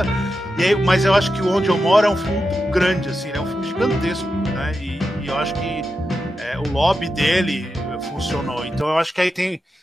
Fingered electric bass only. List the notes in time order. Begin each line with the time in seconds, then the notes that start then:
0.04 C2
0.17 G2
0.45 A2
0.72 C2
1.56 A2
2.11 E2
2.24 C#2
2.39 F#2
2.67 C#2
2.95 C#3
3.77 A2
3.92 C#2
4.19 muted fingered electric bass stroke
4.33 G2
4.46 G1
4.60 D2
4.87 E2
5.15 G1
5.98 E2
6.53 B1
6.65 D2
6.79 B1
7.06 G1
7.34 G2
8.17 E2
8.31 G1
8.59 muted fingered electric bass stroke
8.72 C2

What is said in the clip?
e aí, mas eu acho que onde eu moro é um filme muito grande, assim, ele é um filme gigantesco, né? E, e eu acho que é, o lobby dele funcionou. Então eu acho que aí tem,